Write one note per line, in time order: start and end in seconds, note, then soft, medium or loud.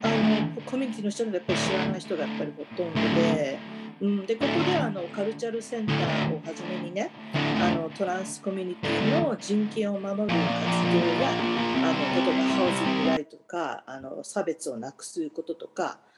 0.04 0.18 D2 loud
0.04 0.18 A2 medium
0.04 0.19 D3 loud
0.21 0.36 D2 medium
0.21 0.37 A2 medium
0.21 0.37 D3 loud
1.49 1.64 D2 medium
1.49 1.64 A2 loud
1.49 1.64 D3 loud
1.67 1.82 D2 medium
1.67 1.82 A2 medium
1.67 1.82 D3 medium
2.95 3.10 D2 medium
2.95 3.11 A2 loud
2.95 3.11 D3 loud
3.13 3.28 D2 medium
3.13 3.29 A2 loud
3.13 3.29 D3 loud
4.41 4.56 D2 medium
4.41 4.57 A2 medium
4.41 4.57 D3 loud
4.59 4.74 D2 medium
4.59 4.75 A2 medium
4.59 4.75 D3 loud
5.88 6.03 D2 loud
5.88 6.03 A2 loud
5.88 6.03 D3 loud
6.07 6.22 D2 medium
6.07 6.22 A2 medium
6.07 6.22 D3 loud
7.35 7.50 D2 loud
7.35 7.50 A2 loud
7.35 7.51 D3 loud
7.54 7.69 D2 medium
7.54 7.69 A2 loud
7.54 7.70 D3 loud
8.83 8.98 D2 medium
8.83 8.98 A2 loud
8.83 8.98 D3 loud
9.01 9.16 D2 medium
9.01 9.16 A2 medium
9.01 9.16 D3 loud
10.29 10.45 A#2 loud
10.29 10.46 F3 loud
10.29 10.46 A#3 loud
10.46 10.64 A#2 medium
10.46 10.65 F3 medium
10.46 10.66 A#3 loud
10.66 10.82 A#2 medium
10.66 10.83 F3 medium
10.66 10.83 A#3 loud
10.84 11.00 A#2 loud
10.84 11.00 F3 loud
10.84 11.01 A#3 loud
11.01 11.18 A#2 medium
11.01 11.18 F3 medium
11.01 11.19 A#3 medium
11.20 11.38 A#2 loud
11.20 11.39 F3 loud
11.20 11.39 A#3 loud
11.40 11.56 A#2 loud
11.40 11.56 F3 medium
11.40 11.57 A#3 medium
11.57 11.74 A#2 medium
11.57 11.74 F3 loud
11.57 11.75 A#3 loud
11.74 11.92 C3 loud
11.74 11.93 G3 loud
11.74 11.93 C4 loud
11.93 12.10 C3 medium
11.93 12.12 G3 medium
11.93 12.12 C4 medium
12.12 12.30 C3 medium
12.12 12.31 G3 medium
12.12 12.31 C4 loud
12.31 12.48 C3 loud
12.31 12.48 G3 loud
12.31 12.49 C4 loud
12.49 12.65 C3 medium
12.49 12.66 G3 medium
12.49 12.66 C4 loud
12.66 12.84 C3 loud
12.66 12.84 G3 loud
12.66 12.85 C4 loud
12.86 13.02 C3 medium
12.86 13.03 G3 medium
12.86 13.03 C4 loud
13.03 13.17 C3 medium
13.03 13.17 G3 loud
13.03 13.17 C4 loud